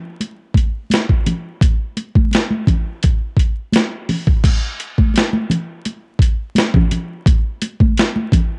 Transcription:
0.20 closed hi-hat medium
0.20 muted conga soft
0.54 kick medium
0.54 closed hi-hat medium
0.54 muted conga soft
0.90 snare loud
0.90 closed hi-hat medium
0.90 muted conga soft
0.90 high conga soft
1.09 kick medium
1.26 closed hi-hat medium
1.26 muted conga soft
1.26 low conga medium
1.61 kick loud
1.61 closed hi-hat medium
1.61 muted conga soft
1.97 closed hi-hat medium
1.97 muted conga soft
2.15 kick medium
2.15 high conga soft
2.31 snare loud
2.31 closed hi-hat medium
2.31 muted conga soft
2.51 high conga medium
2.67 kick medium
2.67 closed hi-hat soft
2.67 low conga medium
3.03 kick medium
3.03 closed hi-hat medium
3.37 kick medium
3.37 closed hi-hat medium
3.72 snare loud
3.72 closed hi-hat medium
3.72 muted conga soft
3.72 high conga medium
4.09 open hi-hat soft
4.09 muted conga soft
4.09 low conga medium
4.27 kick medium
4.44 kick medium
4.44 closed hi-hat medium
4.44 crash loud
4.44 muted conga soft
4.80 closed hi-hat medium
4.98 kick medium
4.98 high conga medium
5.14 snare loud
5.14 closed hi-hat medium
5.14 muted conga soft
5.33 high conga medium
5.50 closed hi-hat medium
5.50 muted conga soft
5.50 low conga medium
5.85 closed hi-hat medium
5.85 muted conga soft
6.19 kick medium
6.19 closed hi-hat medium
6.55 snare loud
6.55 closed hi-hat medium
6.55 muted conga soft
6.55 high conga medium
6.74 kick medium
6.74 low conga medium
6.91 closed hi-hat medium
6.91 low conga medium
7.26 kick loud
7.26 closed hi-hat medium
7.26 muted conga soft
7.62 closed hi-hat medium
7.62 muted conga soft
7.80 kick medium
7.80 high conga medium
7.97 snare loud
7.97 closed hi-hat medium
8.16 high conga medium
8.32 kick medium
8.32 closed hi-hat medium
8.32 muted conga soft
8.32 low conga medium

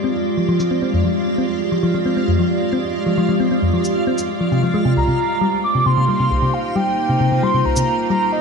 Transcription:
0.00 4.93 G#3 medium
0.00 0.09 C4 medium
0.00 4.92 F4 medium
0.00 8.40 F4 medium
0.00 8.40 G4 medium
0.00 4.93 D5 medium
0.00 8.40 F5 medium
0.37 0.42 F3 medium
0.49 0.59 F3 loud
0.60 0.71 F3 medium
0.60 shaker medium
0.71 0.79 C4 medium
0.82 0.90 C4 medium
0.94 1.02 F2 medium
1.05 1.10 F3 medium
1.38 1.43 C4 medium
1.72 1.77 F3 medium
1.83 1.93 F3 medium
1.94 2.05 F3 medium
2.06 2.14 C4 medium
2.17 2.25 C4 medium
2.28 2.36 F2 medium
2.39 2.44 F3 medium
2.73 2.78 C4 medium
3.06 3.11 F3 medium
3.18 3.28 F3 loud
3.29 3.39 F3 medium
3.40 3.48 C4 medium
3.51 3.59 C4 medium
3.62 3.70 F2 medium
3.74 3.78 F3 medium
3.85 shaker medium
4.07 4.12 C4 medium
4.18 shaker medium
4.41 4.49 F3 medium
4.52 4.63 C3 medium
4.63 4.71 F3 medium
4.74 4.82 G#3 medium
4.85 4.96 C3 medium
4.96 5.05 C2 medium
4.96 8.40 A#3 medium
4.96 8.40 D#4 medium
4.96 8.40 C5 medium
4.96 5.60 A#5 loud
5.08 5.13 C3 medium
5.41 5.46 G3 medium
5.64 5.85 D6 loud
5.75 5.80 C3 medium
5.86 5.96 C3 loud
5.86 6.55 C6 loud
5.97 6.08 C3 medium
6.09 6.17 G3 medium
6.20 6.30 C3 medium
6.31 6.39 C2 medium
6.42 6.47 C3 medium
6.54 6.77 F5 loud
6.76 6.81 G3 medium
6.76 7.45 G5 loud
7.09 7.14 C3 medium
7.21 7.31 C3 loud
7.32 7.42 C3 medium
7.43 7.51 G3 medium
7.43 7.65 C6 loud
7.54 7.65 C3 medium
7.65 7.73 C2 medium
7.65 8.07 A#5 loud
7.77 7.81 C3 medium
7.77 shaker medium
8.10 8.15 G3 medium
8.10 8.31 A#5 loud
8.32 8.40 D#5 medium

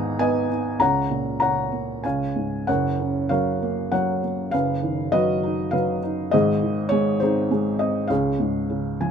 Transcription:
0.00 0.76 G#1 medium
0.00 0.76 G#2 medium
0.00 0.46 D#3 medium
0.00 0.18 B3 medium
0.00 0.48 D#4 medium
0.00 0.21 B4 medium
0.00 0.21 D#5 medium
0.00 0.19 G#5 loud
0.00 0.21 A#5 loud
0.19 0.78 B3 medium
0.19 0.77 B4 medium
0.19 0.77 D#5 medium
0.19 0.82 G#5 medium
0.49 0.79 D#4 medium
0.79 2.00 C#2 medium
0.79 1.41 C#5 medium
0.79 1.40 F#5 medium
0.79 1.38 A#5 medium
1.10 2.01 A#2 soft
1.40 2.02 C#3 soft
1.40 2.01 C#5 medium
1.40 2.01 F#5 medium
1.40 2.05 A#5 medium
1.72 2.03 A#3 medium
2.04 2.66 C#2 medium
2.04 2.65 C#5 medium
2.04 2.65 F5 medium
2.04 2.70 G#5 medium
2.36 2.67 G#2 soft
2.67 4.50 F#1 medium
2.67 4.50 F#2 medium
2.67 3.30 A#4 medium
2.67 3.29 C#5 medium
2.67 3.32 F#5 medium
3.00 4.20 C#3 medium
3.29 3.91 F#3 soft
3.29 3.93 A#4 medium
3.29 3.92 C#5 medium
3.29 3.94 F5 medium
3.62 4.22 A#3 medium
3.92 4.51 F#3 medium
3.92 4.50 A#4 medium
3.92 4.50 C#5 medium
3.92 4.49 F#5 medium
4.23 4.53 A#3 soft
4.51 6.29 F#1 medium
4.51 6.29 F#2 medium
4.51 5.12 B4 medium
4.51 5.14 F5 medium
4.83 5.99 D#3 medium
5.12 5.72 F#3 medium
5.12 5.99 F#4 medium
5.12 5.72 B4 medium
5.12 5.74 D#5 medium
5.43 6.02 D#4 medium
5.71 6.31 F#3 medium
5.71 6.29 B4 medium
5.71 6.34 F5 medium
6.03 6.32 D#4 medium
6.31 8.06 G#1 medium
6.31 8.06 G#2 medium
6.31 7.17 G#4 medium
6.31 7.17 C5 medium
6.31 6.93 D#5 medium
6.62 7.77 D#3 medium
6.89 7.50 G#3 medium
6.89 7.21 C#5 loud
7.20 7.79 C4 medium
7.20 8.07 D#4 medium
7.20 8.07 G#4 medium
7.20 7.76 C5 medium
7.51 8.08 G#3 medium
7.79 8.09 C4 medium
7.79 8.10 D#5 medium
8.08 9.11 C#2 medium
8.08 9.11 G#4 medium
8.08 9.11 C#5 medium
8.08 9.11 F5 medium
8.40 9.11 G#2 soft
8.70 9.11 C#3 medium
9.00 9.11 F3 medium
9.00 9.11 G#5 medium

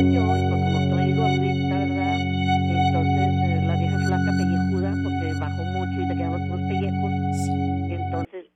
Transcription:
0.00 5.21 F#2 medium
0.00 5.21 C#3 medium
0.00 5.21 F#5 medium
5.21 8.25 F#2 medium
5.21 8.25 C#3 medium
5.21 8.25 F#3 medium
5.21 8.25 F#5 medium
5.98 8.25 G#4 medium
6.68 8.25 E4 medium

